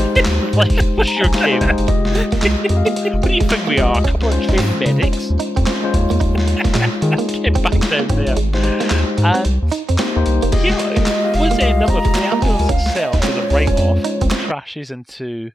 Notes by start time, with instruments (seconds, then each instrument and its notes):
0.00 tine electric piano G#3 D#4 G4 C5
0.15 kick, snare, closed hi-hat
0.25 analog synth bass D#2, snare, clap, closed hi-hat
0.53 analog synth bass G#2, closed hi-hat
0.70 kick, closed hi-hat
0.80 kick, closed hi-hat
0.97 analog synth bass G#1
1.07 tine electric piano A#5, closed hi-hat
1.17 tine electric piano G#5
1.24 analog synth bass A#1, kick, closed hi-hat
1.33 tine electric piano G#3 D#4 G4 C5 F5, snare, clap, closed hi-hat
1.51 tine electric piano G#3 D#4 G4 C5
1.61 analog synth bass C2, tine electric piano D#5, kick, closed hi-hat
1.78 analog synth bass F#1, closed hi-hat
1.88 analog synth bass F1, clean electric guitar G#3, tine electric piano G#3 F4 G4 D#5, kick, closed hi-hat
2.05 snare
2.15 muted clean electric guitar stroke, closed hi-hat
2.32 clean electric guitar A#3, kick, snare, closed hi-hat
2.42 analog synth bass C2, clean electric guitar G#3, snare, clap, closed hi-hat
2.69 analog synth bass F2, tine electric piano G#3 F4 G4 D#5, muted clean electric guitar stroke, closed hi-hat
2.77 tine electric piano F5
2.86 clean electric guitar A#3, closed hi-hat
2.96 muted clean electric guitar stroke, closed hi-hat
3.13 analog synth bass F1
3.23 clean electric guitar C4, kick, closed hi-hat
3.40 analog synth bass G#1, clean electric guitar G#3, kick, closed hi-hat
3.50 muted clean electric guitar stroke, snare, clap, closed hi-hat
3.67 clean electric guitar A#3
3.77 analog synth bass A#1, tine electric piano G#3 F4 G4 D#5, clean electric guitar C4, kick, closed hi-hat
3.95 analog synth bass D2, closed hi-hat
4.04 analog synth bass C#2, clean electric guitar C#4, kick, closed hi-hat
4.21 tine electric piano G#3 C#4 F4 C5, snare
4.31 tine electric piano G#3 C#4 D#4 C5, muted clean electric guitar stroke, closed hi-hat
4.39 tine electric piano F4
4.49 clean electric guitar D#4, kick, snare, closed hi-hat
4.58 analog synth bass G#2, clean electric guitar C4, snare, clap, closed hi-hat
4.86 analog synth bass C#3, muted clean electric guitar stroke, closed hi-hat
5.02 clean electric guitar C#4, kick, closed hi-hat
5.13 muted clean electric guitar stroke, closed hi-hat
5.30 analog synth bass D#2
5.40 clean electric guitar D#4, closed hi-hat
5.56 analog synth bass F2, clean electric guitar C4, kick, closed hi-hat
5.66 tine electric piano G#3 C#4 F4 C5, clean electric guitar C4, snare, clap, closed hi-hat
5.83 tine electric piano G#3 C#4 F4 C5, muted clean electric guitar stroke
5.94 analog synth bass D#2, tine electric piano G#3 D#4 F4 C#5, kick, closed hi-hat
6.10 analog synth bass E2, clean electric guitar A#3, closed hi-hat
6.20 analog synth bass D#2, clean electric guitar D#4, kick, closed hi-hat
6.38 snare
6.48 muted clean electric guitar stroke, closed hi-hat
6.64 clean electric guitar A#3, kick, snare, closed hi-hat
6.74 analog synth bass A#2, clean electric guitar G#3, snare, clap, closed hi-hat
7.01 analog synth bass D#3, tine electric piano G#3 D#4 F4 G#4, muted clean electric guitar stroke, closed hi-hat
7.18 clean electric guitar A#3, closed hi-hat
7.29 muted clean electric guitar stroke, closed hi-hat
7.46 analog synth bass D#2
7.55 clean electric guitar C4, kick, closed hi-hat
7.72 analog synth bass F2, clean electric guitar G#3, kick, closed hi-hat
7.82 muted clean electric guitar stroke, snare, clap, closed hi-hat
7.99 clean electric guitar A#3
8.09 analog synth bass G#2, tine electric piano G#3 D#4 F4 C#5, clean electric guitar C4, kick, closed hi-hat
8.26 analog synth bass A1, closed hi-hat
8.36 analog synth bass G#1, clean electric guitar G#3, closed hi-hat
8.53 tine electric piano G#3 D#4 G4 C5, snare
8.64 tine electric piano G#3 D#4 G4 C5, muted clean electric guitar stroke, closed hi-hat
8.80 clean electric guitar A#3, snare, closed hi-hat
8.90 analog synth bass D#2, clean electric guitar G#3, snare, clap, closed hi-hat
9.17 analog synth bass G#2, muted clean electric guitar stroke, closed hi-hat
9.34 clean electric guitar C4, closed hi-hat
9.45 analog synth bass C2, muted clean electric guitar stroke, closed hi-hat
9.62 analog synth bass D#2
9.72 clean electric guitar D#4, closed hi-hat
9.89 analog synth bass F2, clean electric guitar C4, closed hi-hat
9.98 tine electric piano A#3 D#4 G4 C5, clean electric guitar C4, snare, clap, closed hi-hat
10.16 analog synth bass D#2, tine electric piano A#3 D#4 G4 C5, muted clean electric guitar stroke
10.26 analog synth bass C2, closed hi-hat
10.42 analog synth bass F#1, clean electric guitar A#3, closed hi-hat
10.52 analog synth bass F1, tine electric piano G#3 F4 G4 D#5, clean electric guitar G#3, kick, closed hi-hat, crash
10.69 snare
10.79 muted clean electric guitar stroke, clap, closed hi-hat
10.96 analog synth bass G#1, tine electric piano G#3 F4 G4 D#5, clean electric guitar A#3, kick, snare, closed hi-hat
11.06 clean electric guitar G#3, snare, clap, closed hi-hat
11.07 ocarina D#5, clap
11.24 tine electric piano G#3 F4 G4 F5
11.34 analog synth bass F1, ocarina F5, muted clean electric guitar stroke, open hi-hat
11.51 clean electric guitar A#3, closed hi-hat
11.61 analog synth bass C2, tine electric piano G#3 F4 G4 D#5, muted clean electric guitar stroke, closed hi-hat
11.88 clean electric guitar C4, ocarina A#5, kick, closed hi-hat
12.05 analog synth bass F1, clean electric guitar G#3, kick, closed hi-hat
12.14 muted clean electric guitar stroke, snare, clap, closed hi-hat
12.32 clean electric guitar A#3
12.42 analog synth bass F1, clean electric guitar C4, ocarina G#5, kick, open hi-hat
12.59 analog synth bass D2, tine electric piano G#3 F4 G4 A#4, closed hi-hat
12.69 analog synth bass C#2, clean electric guitar C#4, ocarina F5, kick, closed hi-hat
12.86 snare
12.96 ocarina D#5, muted clean electric guitar stroke, clap, closed hi-hat
13.13 analog synth bass D#2, clean electric guitar D#4, ocarina D#5, kick, snare, closed hi-hat
13.20 tine electric piano G#3, clean electric guitar C4, ocarina C#5, snare, clap, closed hi-hat
13.24 tine electric piano C#4 F4 C5
13.50 analog synth bass C#2, tine electric piano G#3 C#4 F4 C#5, muted clean electric guitar stroke, open hi-hat
13.67 clean electric guitar C#4, kick, closed hi-hat
13.77 analog synth bass F2, muted clean electric guitar stroke, closed hi-hat
14.04 clean electric guitar D#4, closed hi-hat
14.21 analog synth bass C2, clean electric guitar C4, kick, closed hi-hat
14.30 clean electric guitar C4, snare, clap, closed hi-hat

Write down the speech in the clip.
They're like, what's your game? what do you think we are? A couple of trained medics? Let's get back down there. And yeah, what does it end up with? The ambulance itself is a write off because it crashes into